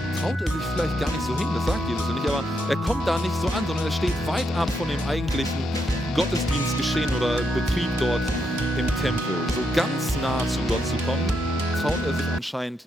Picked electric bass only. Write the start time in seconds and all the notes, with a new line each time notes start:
Already playing: F#2
0.47 B1
1.07 D#2
1.38 E2
1.98 E2
2.28 G#2
2.87 E2
3.48 E2
4.08 E2
4.68 B1
5.29 E2
5.89 C#2
6.19 G#1
6.34 A#1
6.48 B1
7.09 B1
7.68 B1
8.29 D#2
8.59 B1
8.89 G#1
9.48 B1
10.09 B1
10.69 D#2
10.98 E2
11.89 E2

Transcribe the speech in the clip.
traut er sich vielleicht gar nicht so hin, das sagt Jesus nicht, aber er kommt da nicht so an, sondern er steht weit ab von dem eigentlichen Gottesdienstgeschehen oder Betrieb dort im Tempel. So ganz nah zu Gott zu kommen, traut er sich anscheinend